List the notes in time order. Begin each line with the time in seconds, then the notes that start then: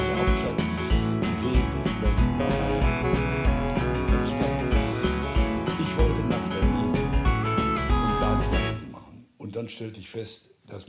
Already playing: C#2 A2 F#3 A3 C#4 F#4
0.13 A2 F#3 A3 C#4 F#4
0.26 E2 A2 E3 F#3 A3 C#4 F#4, kick, open hi-hat
0.45 E2 F#3 A3 C#4 F#4
0.58 E2 A2 F#3 A3 C#4 F#4, snare, open hi-hat
0.78 A2 F#3 A3 C#4 F#4
0.90 A1 A2 E3 F#3 A3 C#4 F#4, kick, open hi-hat
1.10 F#3 A3 C#4 F#4
1.22 E2 A2 F#3 A3 C#4 F#4, snare, open hi-hat
1.42 A2 F#3 A3 C#4 F#4
1.54 C#2 A2 E3 F#3 A3 C#4 F#4, kick, open hi-hat
1.74 F#3 A3 C#4 F#4
1.85 A1 A2 F#3 A3 C#4 F#4, snare, open hi-hat
2.05 A2 F#3 A3 C#4 F#4, kick
2.17 E1 E2 B2 E3 G#3 B3 C#4 G#4, kick, open hi-hat
2.38 C#3 B3 C#4 G#4
2.49 G#1 E2 C#3 G#3 B3 C#4 G#4, snare, open hi-hat
2.69 E2 C#3 B3 C#4 G#4
2.81 B1 E2 B2 E3 G#3 B3 C#4 G#4, kick, open hi-hat
3.00 B1 B3 C#4 G#4
3.04 F#3
3.12 B1 E2 C#3 G#3 B3 C#4, snare, open hi-hat
3.16 E3 G#4
3.31 E2 C#3 B3 C#4 G#4
3.44 E1 E2 B2 C#3 E3 G#3 B3 C#4 G#4, kick, open hi-hat
3.63 B3 C#4 G#4
3.75 B1 E2 C#3 G#3 B3 C#4 G#4, snare, open hi-hat
3.80 B2
3.94 E2 C#3 B3 C#4 G#4
4.08 G#1 E2 B2 E3 G#3 B3 C#4 G#4, kick, open hi-hat
4.27 C#3 B3 C#4 G#4
4.40 B1 E2 C#3 G#3 B3 C#4 G#4, snare, open hi-hat
4.58 E2 B2 C#3 B3 C#4 G#4
4.71 A1 A2 C#3 E3 F#3 A3 C#4 F#4, kick, open hi-hat
4.91 B2 F#3 A3 C#4 F#4
5.03 C#2 A2 F#3 A3 C#4 F#4, snare, open hi-hat
5.22 A2 C#3 F#3 A3 C#4 F#4
5.35 E2 A2 C#3 E3 F#3 A3 C#4 F#4, kick, open hi-hat
5.55 E2 F#3 A3 C#4 F#4
5.66 E2 A2 F#3 A3 C#4 F#4, snare, open hi-hat
5.85 A2 F#3 A3 C#4 F#4
5.98 A1 A2 E3 F#3 A3 C#4 F#4, kick, open hi-hat
6.18 F#3 A3 C#4 F#4
6.30 E2 A2 F#3 A3 C#4 F#4, snare, open hi-hat
6.49 A2 F#3 A3 C#4 F#4
6.61 E1 E2 B2 E3 G#3 B3 C#4 G#4, kick, open hi-hat
6.81 B3 C#4 G#4
6.94 E1 E2 C#3 G#3 B3 C#4 G#4, snare, open hi-hat
7.13 E2 C#3 B3 C#4 G#4, kick
7.25 A1 A2 E3 F#3 A3 C#4 F#4, kick, ride
7.43 A2 E3 F#3 A3 C#4 F#4 A4, ride
7.57 C#2 A2 E3 F#3 A3 C#4 F#4, snare, ride
7.76 C#2 A2 E3 F#3 A3 C#4 E4 F#4, ride
7.89 E1 E2 B2 E3 G#3 B3 C#4 G#4, kick, ride
8.08 E2 C#3 B3 C#4 G#4, ride
8.21 G#1 E2 B2 G#3 B3 C#4 G#4, snare
8.40 E2 B2 B3 C#4 G#4, snare
8.52 A1 A2 E3 F#3 A3 C#4 E4 F#4 C#5, kick, snare, ride bell